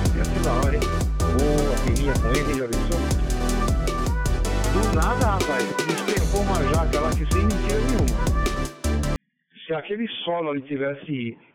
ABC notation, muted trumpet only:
X:1
M:4/4
L:1/16
Q:"Swing 16ths" 1/4=157
K:Em
V:1 name="Muted trumpet"
z4 z d e e d2 z2 d d z2 | z4 z B d4 z6 | z4 z d e e d2 B2 z4 | z G G z B2 z2 B3 B4 z |
z4 z d e e d2 z2 d d z2 | z4 z B d4 z6 |]